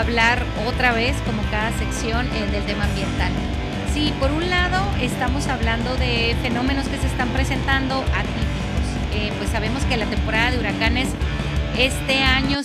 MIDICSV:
0, 0, Header, 1, 4, 480
1, 0, Start_track
1, 0, Tempo, 349650
1, 48, Time_signature, 4, 2, 24, 8
1, 17245, End_track
2, 0, Start_track
2, 0, Title_t, "Distorted electric guitar"
2, 0, Program_c, 0, 30
2, 43, Note_on_c, 0, 45, 86
2, 54, Note_on_c, 0, 52, 79
2, 58, Note_on_c, 0, 57, 100
2, 269, Note_off_c, 0, 45, 0
2, 285, Note_off_c, 0, 52, 0
2, 286, Note_on_c, 0, 45, 79
2, 292, Note_off_c, 0, 57, 0
2, 301, Note_on_c, 0, 52, 81
2, 308, Note_on_c, 0, 57, 81
2, 511, Note_off_c, 0, 45, 0
2, 519, Note_off_c, 0, 52, 0
2, 528, Note_on_c, 0, 45, 79
2, 529, Note_off_c, 0, 57, 0
2, 536, Note_on_c, 0, 52, 89
2, 546, Note_on_c, 0, 57, 83
2, 750, Note_off_c, 0, 45, 0
2, 757, Note_off_c, 0, 52, 0
2, 763, Note_off_c, 0, 57, 0
2, 766, Note_on_c, 0, 45, 73
2, 773, Note_on_c, 0, 52, 84
2, 779, Note_on_c, 0, 57, 94
2, 991, Note_off_c, 0, 45, 0
2, 1001, Note_off_c, 0, 52, 0
2, 1007, Note_off_c, 0, 57, 0
2, 1008, Note_on_c, 0, 45, 101
2, 1018, Note_on_c, 0, 52, 98
2, 1024, Note_on_c, 0, 57, 113
2, 1234, Note_off_c, 0, 45, 0
2, 1243, Note_off_c, 0, 52, 0
2, 1250, Note_on_c, 0, 45, 80
2, 1252, Note_off_c, 0, 57, 0
2, 1260, Note_on_c, 0, 52, 75
2, 1268, Note_on_c, 0, 57, 81
2, 1466, Note_off_c, 0, 45, 0
2, 1480, Note_off_c, 0, 52, 0
2, 1483, Note_on_c, 0, 45, 83
2, 1484, Note_off_c, 0, 57, 0
2, 1497, Note_on_c, 0, 52, 89
2, 1501, Note_on_c, 0, 57, 97
2, 1714, Note_off_c, 0, 45, 0
2, 1721, Note_off_c, 0, 52, 0
2, 1723, Note_off_c, 0, 57, 0
2, 1725, Note_on_c, 0, 48, 91
2, 1736, Note_on_c, 0, 55, 76
2, 1745, Note_on_c, 0, 60, 104
2, 1951, Note_off_c, 0, 48, 0
2, 1957, Note_off_c, 0, 55, 0
2, 1966, Note_off_c, 0, 60, 0
2, 1967, Note_on_c, 0, 48, 99
2, 1974, Note_on_c, 0, 55, 87
2, 1982, Note_on_c, 0, 60, 104
2, 2193, Note_off_c, 0, 48, 0
2, 2201, Note_off_c, 0, 55, 0
2, 2210, Note_on_c, 0, 48, 74
2, 2212, Note_off_c, 0, 60, 0
2, 2217, Note_on_c, 0, 55, 77
2, 2228, Note_on_c, 0, 60, 81
2, 2429, Note_off_c, 0, 48, 0
2, 2437, Note_off_c, 0, 55, 0
2, 2444, Note_off_c, 0, 60, 0
2, 2445, Note_on_c, 0, 48, 84
2, 2454, Note_on_c, 0, 55, 91
2, 2461, Note_on_c, 0, 60, 84
2, 2676, Note_off_c, 0, 48, 0
2, 2680, Note_off_c, 0, 55, 0
2, 2684, Note_off_c, 0, 60, 0
2, 2699, Note_on_c, 0, 50, 96
2, 2704, Note_on_c, 0, 57, 90
2, 2712, Note_on_c, 0, 62, 97
2, 2908, Note_off_c, 0, 50, 0
2, 2920, Note_off_c, 0, 57, 0
2, 2924, Note_on_c, 0, 50, 96
2, 2926, Note_off_c, 0, 62, 0
2, 2937, Note_on_c, 0, 57, 102
2, 2942, Note_on_c, 0, 62, 91
2, 3158, Note_off_c, 0, 50, 0
2, 3169, Note_off_c, 0, 57, 0
2, 3174, Note_on_c, 0, 50, 72
2, 3175, Note_off_c, 0, 62, 0
2, 3186, Note_on_c, 0, 57, 71
2, 3192, Note_on_c, 0, 62, 87
2, 3399, Note_off_c, 0, 50, 0
2, 3408, Note_off_c, 0, 57, 0
2, 3408, Note_off_c, 0, 62, 0
2, 3415, Note_on_c, 0, 50, 84
2, 3424, Note_on_c, 0, 57, 86
2, 3425, Note_on_c, 0, 62, 85
2, 3635, Note_off_c, 0, 50, 0
2, 3643, Note_off_c, 0, 57, 0
2, 3652, Note_on_c, 0, 50, 73
2, 3655, Note_off_c, 0, 62, 0
2, 3660, Note_on_c, 0, 57, 78
2, 3672, Note_on_c, 0, 62, 92
2, 3880, Note_off_c, 0, 50, 0
2, 3881, Note_on_c, 0, 43, 88
2, 3884, Note_off_c, 0, 57, 0
2, 3890, Note_off_c, 0, 62, 0
2, 3904, Note_on_c, 0, 50, 101
2, 3927, Note_on_c, 0, 55, 107
2, 5797, Note_off_c, 0, 43, 0
2, 5808, Note_off_c, 0, 50, 0
2, 5812, Note_on_c, 0, 43, 85
2, 5819, Note_off_c, 0, 55, 0
2, 5839, Note_on_c, 0, 50, 95
2, 5857, Note_on_c, 0, 55, 97
2, 7712, Note_off_c, 0, 43, 0
2, 7718, Note_on_c, 0, 41, 91
2, 7735, Note_off_c, 0, 50, 0
2, 7744, Note_off_c, 0, 55, 0
2, 7747, Note_on_c, 0, 48, 97
2, 7765, Note_on_c, 0, 53, 95
2, 9622, Note_off_c, 0, 41, 0
2, 9638, Note_on_c, 0, 41, 103
2, 9649, Note_off_c, 0, 48, 0
2, 9658, Note_off_c, 0, 53, 0
2, 9665, Note_on_c, 0, 48, 92
2, 9686, Note_on_c, 0, 53, 100
2, 11310, Note_off_c, 0, 41, 0
2, 11315, Note_on_c, 0, 43, 89
2, 11327, Note_off_c, 0, 48, 0
2, 11337, Note_off_c, 0, 53, 0
2, 11342, Note_on_c, 0, 50, 96
2, 11373, Note_on_c, 0, 55, 99
2, 13225, Note_off_c, 0, 43, 0
2, 13242, Note_on_c, 0, 43, 82
2, 13244, Note_off_c, 0, 50, 0
2, 13259, Note_off_c, 0, 55, 0
2, 13267, Note_on_c, 0, 50, 101
2, 13294, Note_on_c, 0, 55, 88
2, 15152, Note_off_c, 0, 43, 0
2, 15164, Note_off_c, 0, 50, 0
2, 15178, Note_off_c, 0, 55, 0
2, 15383, Note_on_c, 0, 50, 86
2, 15407, Note_on_c, 0, 57, 110
2, 15432, Note_on_c, 0, 62, 105
2, 17245, Note_off_c, 0, 50, 0
2, 17245, Note_off_c, 0, 57, 0
2, 17245, Note_off_c, 0, 62, 0
2, 17245, End_track
3, 0, Start_track
3, 0, Title_t, "Picked electric bass"
3, 0, Program_c, 1, 34
3, 44, Note_on_c, 1, 33, 88
3, 192, Note_off_c, 1, 33, 0
3, 303, Note_on_c, 1, 33, 96
3, 446, Note_off_c, 1, 33, 0
3, 522, Note_on_c, 1, 33, 91
3, 671, Note_off_c, 1, 33, 0
3, 778, Note_on_c, 1, 33, 90
3, 922, Note_off_c, 1, 33, 0
3, 1010, Note_on_c, 1, 33, 99
3, 1157, Note_off_c, 1, 33, 0
3, 1262, Note_on_c, 1, 33, 86
3, 1406, Note_off_c, 1, 33, 0
3, 1490, Note_on_c, 1, 33, 84
3, 1637, Note_off_c, 1, 33, 0
3, 1732, Note_on_c, 1, 36, 87
3, 1879, Note_off_c, 1, 36, 0
3, 1969, Note_on_c, 1, 36, 104
3, 2117, Note_off_c, 1, 36, 0
3, 2229, Note_on_c, 1, 36, 80
3, 2371, Note_off_c, 1, 36, 0
3, 2453, Note_on_c, 1, 36, 85
3, 2600, Note_off_c, 1, 36, 0
3, 2711, Note_on_c, 1, 38, 84
3, 2853, Note_off_c, 1, 38, 0
3, 2928, Note_on_c, 1, 38, 93
3, 3077, Note_off_c, 1, 38, 0
3, 3173, Note_on_c, 1, 38, 86
3, 3320, Note_off_c, 1, 38, 0
3, 3413, Note_on_c, 1, 38, 83
3, 3561, Note_off_c, 1, 38, 0
3, 3663, Note_on_c, 1, 38, 86
3, 3808, Note_off_c, 1, 38, 0
3, 3889, Note_on_c, 1, 31, 91
3, 4071, Note_off_c, 1, 31, 0
3, 4131, Note_on_c, 1, 31, 98
3, 4313, Note_off_c, 1, 31, 0
3, 4380, Note_on_c, 1, 31, 94
3, 4738, Note_off_c, 1, 31, 0
3, 4858, Note_on_c, 1, 31, 98
3, 5038, Note_off_c, 1, 31, 0
3, 5090, Note_on_c, 1, 43, 84
3, 5272, Note_off_c, 1, 43, 0
3, 5336, Note_on_c, 1, 31, 99
3, 5695, Note_off_c, 1, 31, 0
3, 5808, Note_on_c, 1, 31, 96
3, 5991, Note_off_c, 1, 31, 0
3, 6040, Note_on_c, 1, 31, 103
3, 6226, Note_off_c, 1, 31, 0
3, 6292, Note_on_c, 1, 31, 87
3, 6653, Note_off_c, 1, 31, 0
3, 6767, Note_on_c, 1, 31, 101
3, 6950, Note_off_c, 1, 31, 0
3, 7011, Note_on_c, 1, 43, 87
3, 7193, Note_off_c, 1, 43, 0
3, 7246, Note_on_c, 1, 31, 92
3, 7609, Note_off_c, 1, 31, 0
3, 7724, Note_on_c, 1, 29, 103
3, 7909, Note_off_c, 1, 29, 0
3, 7981, Note_on_c, 1, 29, 104
3, 8159, Note_off_c, 1, 29, 0
3, 8211, Note_on_c, 1, 29, 98
3, 8572, Note_off_c, 1, 29, 0
3, 8689, Note_on_c, 1, 29, 99
3, 8872, Note_off_c, 1, 29, 0
3, 8937, Note_on_c, 1, 41, 100
3, 9117, Note_off_c, 1, 41, 0
3, 9160, Note_on_c, 1, 29, 95
3, 9525, Note_off_c, 1, 29, 0
3, 9645, Note_on_c, 1, 29, 101
3, 9830, Note_off_c, 1, 29, 0
3, 9883, Note_on_c, 1, 29, 100
3, 10068, Note_off_c, 1, 29, 0
3, 10124, Note_on_c, 1, 29, 88
3, 10487, Note_off_c, 1, 29, 0
3, 10600, Note_on_c, 1, 29, 105
3, 10786, Note_off_c, 1, 29, 0
3, 10861, Note_on_c, 1, 41, 91
3, 11039, Note_off_c, 1, 41, 0
3, 11082, Note_on_c, 1, 29, 87
3, 11267, Note_off_c, 1, 29, 0
3, 11352, Note_on_c, 1, 31, 97
3, 11526, Note_off_c, 1, 31, 0
3, 11559, Note_on_c, 1, 31, 101
3, 11745, Note_off_c, 1, 31, 0
3, 11818, Note_on_c, 1, 31, 106
3, 11997, Note_off_c, 1, 31, 0
3, 12041, Note_on_c, 1, 31, 87
3, 12405, Note_off_c, 1, 31, 0
3, 12528, Note_on_c, 1, 31, 93
3, 12710, Note_off_c, 1, 31, 0
3, 12777, Note_on_c, 1, 43, 92
3, 12956, Note_off_c, 1, 43, 0
3, 13006, Note_on_c, 1, 31, 96
3, 13368, Note_off_c, 1, 31, 0
3, 13481, Note_on_c, 1, 31, 105
3, 13665, Note_off_c, 1, 31, 0
3, 13732, Note_on_c, 1, 31, 96
3, 13912, Note_off_c, 1, 31, 0
3, 13967, Note_on_c, 1, 31, 103
3, 14328, Note_off_c, 1, 31, 0
3, 14442, Note_on_c, 1, 31, 95
3, 14625, Note_off_c, 1, 31, 0
3, 14684, Note_on_c, 1, 43, 92
3, 14867, Note_off_c, 1, 43, 0
3, 14913, Note_on_c, 1, 31, 96
3, 15278, Note_off_c, 1, 31, 0
3, 15393, Note_on_c, 1, 38, 96
3, 15579, Note_off_c, 1, 38, 0
3, 15640, Note_on_c, 1, 38, 94
3, 15824, Note_off_c, 1, 38, 0
3, 15879, Note_on_c, 1, 38, 95
3, 16241, Note_off_c, 1, 38, 0
3, 16359, Note_on_c, 1, 38, 105
3, 16542, Note_off_c, 1, 38, 0
3, 16600, Note_on_c, 1, 50, 92
3, 16783, Note_off_c, 1, 50, 0
3, 16834, Note_on_c, 1, 38, 98
3, 17197, Note_off_c, 1, 38, 0
3, 17245, End_track
4, 0, Start_track
4, 0, Title_t, "Drums"
4, 32, Note_on_c, 9, 46, 59
4, 42, Note_on_c, 9, 36, 114
4, 169, Note_off_c, 9, 46, 0
4, 179, Note_off_c, 9, 36, 0
4, 290, Note_on_c, 9, 38, 107
4, 427, Note_off_c, 9, 38, 0
4, 519, Note_on_c, 9, 46, 58
4, 524, Note_on_c, 9, 36, 106
4, 656, Note_off_c, 9, 46, 0
4, 661, Note_off_c, 9, 36, 0
4, 767, Note_on_c, 9, 38, 106
4, 905, Note_off_c, 9, 38, 0
4, 1004, Note_on_c, 9, 46, 52
4, 1007, Note_on_c, 9, 36, 96
4, 1141, Note_off_c, 9, 46, 0
4, 1144, Note_off_c, 9, 36, 0
4, 1254, Note_on_c, 9, 38, 101
4, 1391, Note_off_c, 9, 38, 0
4, 1483, Note_on_c, 9, 46, 57
4, 1488, Note_on_c, 9, 36, 112
4, 1620, Note_off_c, 9, 46, 0
4, 1625, Note_off_c, 9, 36, 0
4, 1735, Note_on_c, 9, 38, 120
4, 1873, Note_off_c, 9, 38, 0
4, 1966, Note_on_c, 9, 46, 56
4, 1967, Note_on_c, 9, 36, 108
4, 2103, Note_off_c, 9, 46, 0
4, 2104, Note_off_c, 9, 36, 0
4, 2210, Note_on_c, 9, 38, 104
4, 2347, Note_off_c, 9, 38, 0
4, 2449, Note_on_c, 9, 36, 114
4, 2450, Note_on_c, 9, 46, 50
4, 2587, Note_off_c, 9, 36, 0
4, 2588, Note_off_c, 9, 46, 0
4, 2702, Note_on_c, 9, 38, 94
4, 2839, Note_off_c, 9, 38, 0
4, 2930, Note_on_c, 9, 36, 97
4, 2931, Note_on_c, 9, 46, 54
4, 3067, Note_off_c, 9, 36, 0
4, 3068, Note_off_c, 9, 46, 0
4, 3184, Note_on_c, 9, 38, 112
4, 3321, Note_off_c, 9, 38, 0
4, 3411, Note_on_c, 9, 36, 95
4, 3421, Note_on_c, 9, 38, 56
4, 3548, Note_off_c, 9, 36, 0
4, 3558, Note_off_c, 9, 38, 0
4, 3665, Note_on_c, 9, 38, 87
4, 3802, Note_off_c, 9, 38, 0
4, 3891, Note_on_c, 9, 36, 108
4, 3894, Note_on_c, 9, 49, 127
4, 4028, Note_off_c, 9, 36, 0
4, 4032, Note_off_c, 9, 49, 0
4, 4147, Note_on_c, 9, 38, 114
4, 4285, Note_off_c, 9, 38, 0
4, 4375, Note_on_c, 9, 36, 119
4, 4382, Note_on_c, 9, 51, 88
4, 4512, Note_off_c, 9, 36, 0
4, 4520, Note_off_c, 9, 51, 0
4, 4631, Note_on_c, 9, 38, 119
4, 4734, Note_on_c, 9, 36, 82
4, 4768, Note_off_c, 9, 38, 0
4, 4854, Note_off_c, 9, 36, 0
4, 4854, Note_on_c, 9, 36, 105
4, 4861, Note_on_c, 9, 51, 71
4, 4991, Note_off_c, 9, 36, 0
4, 4999, Note_off_c, 9, 51, 0
4, 5117, Note_on_c, 9, 38, 116
4, 5254, Note_off_c, 9, 38, 0
4, 5332, Note_on_c, 9, 36, 118
4, 5333, Note_on_c, 9, 51, 84
4, 5469, Note_off_c, 9, 36, 0
4, 5470, Note_off_c, 9, 51, 0
4, 5584, Note_on_c, 9, 38, 125
4, 5722, Note_off_c, 9, 38, 0
4, 5804, Note_on_c, 9, 51, 83
4, 5808, Note_on_c, 9, 36, 124
4, 5941, Note_off_c, 9, 51, 0
4, 5945, Note_off_c, 9, 36, 0
4, 6067, Note_on_c, 9, 38, 115
4, 6204, Note_off_c, 9, 38, 0
4, 6289, Note_on_c, 9, 36, 112
4, 6291, Note_on_c, 9, 51, 88
4, 6427, Note_off_c, 9, 36, 0
4, 6428, Note_off_c, 9, 51, 0
4, 6536, Note_on_c, 9, 38, 113
4, 6646, Note_on_c, 9, 36, 87
4, 6673, Note_off_c, 9, 38, 0
4, 6758, Note_on_c, 9, 51, 71
4, 6765, Note_off_c, 9, 36, 0
4, 6765, Note_on_c, 9, 36, 92
4, 6895, Note_off_c, 9, 51, 0
4, 6903, Note_off_c, 9, 36, 0
4, 7023, Note_on_c, 9, 38, 104
4, 7160, Note_off_c, 9, 38, 0
4, 7239, Note_on_c, 9, 51, 87
4, 7246, Note_on_c, 9, 36, 115
4, 7377, Note_off_c, 9, 51, 0
4, 7383, Note_off_c, 9, 36, 0
4, 7494, Note_on_c, 9, 38, 117
4, 7631, Note_off_c, 9, 38, 0
4, 7726, Note_on_c, 9, 36, 122
4, 7727, Note_on_c, 9, 51, 95
4, 7864, Note_off_c, 9, 36, 0
4, 7865, Note_off_c, 9, 51, 0
4, 7972, Note_on_c, 9, 38, 109
4, 8109, Note_off_c, 9, 38, 0
4, 8208, Note_on_c, 9, 36, 126
4, 8214, Note_on_c, 9, 51, 89
4, 8345, Note_off_c, 9, 36, 0
4, 8351, Note_off_c, 9, 51, 0
4, 8462, Note_on_c, 9, 38, 116
4, 8566, Note_on_c, 9, 36, 97
4, 8599, Note_off_c, 9, 38, 0
4, 8684, Note_on_c, 9, 51, 79
4, 8685, Note_off_c, 9, 36, 0
4, 8685, Note_on_c, 9, 36, 101
4, 8821, Note_off_c, 9, 51, 0
4, 8823, Note_off_c, 9, 36, 0
4, 8935, Note_on_c, 9, 38, 109
4, 9072, Note_off_c, 9, 38, 0
4, 9165, Note_on_c, 9, 36, 109
4, 9167, Note_on_c, 9, 51, 79
4, 9303, Note_off_c, 9, 36, 0
4, 9305, Note_off_c, 9, 51, 0
4, 9420, Note_on_c, 9, 38, 127
4, 9558, Note_off_c, 9, 38, 0
4, 9635, Note_on_c, 9, 51, 86
4, 9645, Note_on_c, 9, 36, 119
4, 9772, Note_off_c, 9, 51, 0
4, 9782, Note_off_c, 9, 36, 0
4, 9883, Note_on_c, 9, 38, 114
4, 10021, Note_off_c, 9, 38, 0
4, 10117, Note_on_c, 9, 51, 78
4, 10124, Note_on_c, 9, 36, 127
4, 10254, Note_off_c, 9, 51, 0
4, 10261, Note_off_c, 9, 36, 0
4, 10374, Note_on_c, 9, 38, 107
4, 10481, Note_on_c, 9, 36, 86
4, 10511, Note_off_c, 9, 38, 0
4, 10598, Note_on_c, 9, 51, 78
4, 10602, Note_off_c, 9, 36, 0
4, 10602, Note_on_c, 9, 36, 93
4, 10736, Note_off_c, 9, 51, 0
4, 10739, Note_off_c, 9, 36, 0
4, 10846, Note_on_c, 9, 38, 109
4, 10984, Note_off_c, 9, 38, 0
4, 11071, Note_on_c, 9, 51, 82
4, 11081, Note_on_c, 9, 36, 124
4, 11208, Note_off_c, 9, 51, 0
4, 11219, Note_off_c, 9, 36, 0
4, 11323, Note_on_c, 9, 38, 113
4, 11460, Note_off_c, 9, 38, 0
4, 11559, Note_on_c, 9, 49, 113
4, 11560, Note_on_c, 9, 36, 116
4, 11696, Note_off_c, 9, 49, 0
4, 11697, Note_off_c, 9, 36, 0
4, 11810, Note_on_c, 9, 38, 104
4, 11948, Note_off_c, 9, 38, 0
4, 12043, Note_on_c, 9, 36, 127
4, 12044, Note_on_c, 9, 51, 88
4, 12181, Note_off_c, 9, 36, 0
4, 12181, Note_off_c, 9, 51, 0
4, 12301, Note_on_c, 9, 38, 96
4, 12405, Note_on_c, 9, 36, 98
4, 12438, Note_off_c, 9, 38, 0
4, 12525, Note_off_c, 9, 36, 0
4, 12525, Note_on_c, 9, 36, 106
4, 12532, Note_on_c, 9, 51, 78
4, 12662, Note_off_c, 9, 36, 0
4, 12669, Note_off_c, 9, 51, 0
4, 12784, Note_on_c, 9, 38, 107
4, 12921, Note_off_c, 9, 38, 0
4, 13007, Note_on_c, 9, 36, 110
4, 13013, Note_on_c, 9, 51, 87
4, 13145, Note_off_c, 9, 36, 0
4, 13150, Note_off_c, 9, 51, 0
4, 13263, Note_on_c, 9, 38, 120
4, 13400, Note_off_c, 9, 38, 0
4, 13481, Note_on_c, 9, 51, 84
4, 13482, Note_on_c, 9, 36, 120
4, 13618, Note_off_c, 9, 51, 0
4, 13619, Note_off_c, 9, 36, 0
4, 13744, Note_on_c, 9, 38, 117
4, 13882, Note_off_c, 9, 38, 0
4, 13962, Note_on_c, 9, 36, 126
4, 13965, Note_on_c, 9, 51, 88
4, 14099, Note_off_c, 9, 36, 0
4, 14102, Note_off_c, 9, 51, 0
4, 14205, Note_on_c, 9, 38, 114
4, 14319, Note_on_c, 9, 36, 93
4, 14342, Note_off_c, 9, 38, 0
4, 14440, Note_off_c, 9, 36, 0
4, 14440, Note_on_c, 9, 36, 106
4, 14444, Note_on_c, 9, 51, 74
4, 14577, Note_off_c, 9, 36, 0
4, 14581, Note_off_c, 9, 51, 0
4, 14684, Note_on_c, 9, 38, 112
4, 14822, Note_off_c, 9, 38, 0
4, 14914, Note_on_c, 9, 51, 75
4, 14916, Note_on_c, 9, 36, 127
4, 15052, Note_off_c, 9, 51, 0
4, 15053, Note_off_c, 9, 36, 0
4, 15167, Note_on_c, 9, 38, 121
4, 15305, Note_off_c, 9, 38, 0
4, 15395, Note_on_c, 9, 36, 113
4, 15401, Note_on_c, 9, 51, 97
4, 15533, Note_off_c, 9, 36, 0
4, 15538, Note_off_c, 9, 51, 0
4, 15643, Note_on_c, 9, 38, 108
4, 15780, Note_off_c, 9, 38, 0
4, 15874, Note_on_c, 9, 36, 127
4, 15875, Note_on_c, 9, 51, 87
4, 16012, Note_off_c, 9, 36, 0
4, 16012, Note_off_c, 9, 51, 0
4, 16126, Note_on_c, 9, 38, 115
4, 16236, Note_on_c, 9, 36, 95
4, 16263, Note_off_c, 9, 38, 0
4, 16350, Note_on_c, 9, 51, 92
4, 16354, Note_off_c, 9, 36, 0
4, 16354, Note_on_c, 9, 36, 96
4, 16488, Note_off_c, 9, 51, 0
4, 16491, Note_off_c, 9, 36, 0
4, 16601, Note_on_c, 9, 38, 114
4, 16739, Note_off_c, 9, 38, 0
4, 16826, Note_on_c, 9, 51, 87
4, 16834, Note_on_c, 9, 36, 117
4, 16963, Note_off_c, 9, 51, 0
4, 16972, Note_off_c, 9, 36, 0
4, 17083, Note_on_c, 9, 38, 127
4, 17220, Note_off_c, 9, 38, 0
4, 17245, End_track
0, 0, End_of_file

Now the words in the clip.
hablar otra vez, como cada sección, eh, del tema ambiental. Sí, por un lado estamos hablando de fenómenos que se están presentando atípicos. Eh, pues sabemos que la temporada de huracanes este año